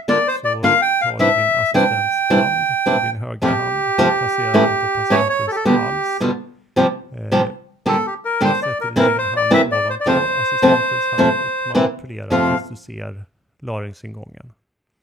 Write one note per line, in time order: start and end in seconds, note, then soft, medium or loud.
0.08 0.17 D3 medium
0.08 0.17 A#3 medium
0.08 0.17 D4 loud
0.08 0.17 F4 loud
0.08 0.28 D5 loud
0.28 0.36 C5 loud
0.45 0.53 D5 loud
0.63 0.72 D3 medium
0.63 0.72 A#3 medium
0.63 0.73 D4 medium
0.63 0.73 F4 loud
0.63 0.81 F5 loud
0.82 1.01 G5 loud
1.01 1.09 F5 medium
1.19 1.28 C3 medium
1.19 1.28 E3 medium
1.19 1.28 G3 medium
1.19 1.28 D4 medium
1.19 1.28 E4 loud
1.19 1.71 E5 loud
1.74 1.83 C3 medium
1.74 1.83 E3 loud
1.74 1.83 G3 loud
1.74 1.83 D4 loud
1.74 1.83 E4 loud
1.74 3.10 G5 loud
2.30 2.39 C3 medium
2.30 2.39 E3 loud
2.30 2.39 G3 loud
2.30 2.39 D4 loud
2.30 2.39 E4 loud
2.86 2.95 C3 medium
2.86 2.95 E3 medium
2.86 2.95 G3 medium
2.86 2.95 D4 medium
2.86 2.95 E4 medium
3.42 3.51 F2 medium
3.42 3.51 C3 medium
3.42 3.51 F3 medium
3.42 3.51 A3 medium
3.42 3.51 C4 loud
3.42 3.51 F4 medium
3.42 5.16 G4 medium
3.98 4.07 F2 medium
3.98 4.07 C3 medium
3.98 4.07 F3 medium
3.98 4.07 A3 loud
3.98 4.07 C4 loud
3.98 4.07 F4 loud
4.54 4.63 A2 medium
4.54 4.63 E3 medium
4.54 4.63 A3 loud
4.54 4.63 C#4 loud
4.54 4.63 E4 loud
5.10 5.19 A2 loud
5.10 5.19 E3 loud
5.10 5.19 A3 medium
5.10 5.19 C#4 loud
5.10 5.19 E4 medium
5.10 5.28 C#5 loud
5.30 5.46 C#5 loud
5.47 5.56 G4 medium
5.47 5.51 A4 medium
5.56 5.65 A4 medium
5.65 5.74 B2 medium
5.65 5.74 D3 medium
5.65 5.74 G3 medium
5.65 5.74 B3 loud
5.65 5.75 F4 medium
5.65 6.17 G4 medium
6.20 6.30 B2 medium
6.20 6.30 D3 medium
6.20 6.30 G3 medium
6.20 6.30 B3 loud
6.20 6.30 F4 loud
6.76 6.85 C3 loud
6.76 6.85 F3 medium
6.76 6.86 G3 loud
6.76 6.86 C4 medium
6.76 6.86 G4 medium
7.32 7.40 C3 medium
7.32 7.41 F3 loud
7.32 7.40 G3 loud
7.32 7.41 C4 loud
7.32 7.41 G4 loud
7.86 7.95 A#2 medium
7.86 7.95 D3 medium
7.86 7.95 G3 medium
7.86 7.95 D4 loud
7.86 7.95 G4 loud
7.86 8.06 A4 medium
8.06 8.14 G4 medium
8.25 8.41 A#4 medium
8.40 8.50 A#2 medium
8.40 8.50 D3 loud
8.40 8.50 G3 medium
8.40 8.50 D4 loud
8.40 8.50 G4 loud
8.40 8.60 C5 loud
8.62 8.78 D5 medium
8.81 8.88 A#4 medium
8.96 9.05 C3 medium
8.96 9.05 E3 loud
8.96 9.05 A#3 loud
8.96 9.05 C4 loud
8.96 9.06 E4 loud
8.96 9.17 A#4 medium
9.18 9.34 C5 loud
9.36 9.52 D5 loud
9.51 9.60 C3 medium
9.51 9.60 E3 loud
9.51 9.60 A#3 medium
9.51 9.60 C4 medium
9.51 9.61 E4 loud
9.51 9.62 E5 loud
9.72 9.88 D5 medium
9.90 9.95 C5 medium
10.01 10.07 D5 medium
10.06 10.15 F2 medium
10.06 10.16 C3 medium
10.06 10.16 F3 medium
10.06 10.16 A3 medium
10.06 10.16 C4 loud
10.06 10.16 F4 medium
10.06 11.72 C5 loud
10.62 10.71 F2 medium
10.62 10.72 C3 loud
10.62 10.72 F3 loud
10.62 10.72 A3 loud
10.62 10.72 C4 loud
10.62 10.72 F4 loud
11.18 11.27 F2 medium
11.18 11.28 C3 medium
11.18 11.28 F3 medium
11.18 11.28 A3 medium
11.18 11.28 C4 loud
11.18 11.28 F4 loud
11.75 11.84 C3 medium
11.75 11.84 E3 loud
11.75 11.84 A#3 loud
11.75 11.84 C4 medium
11.75 11.84 E4 loud
12.30 12.53 F2 medium
12.30 12.54 C3 medium
12.30 12.54 F3 medium
12.30 12.54 A3 medium
12.30 12.54 C4 medium
12.30 12.54 F4 loud
12.30 12.58 F5 medium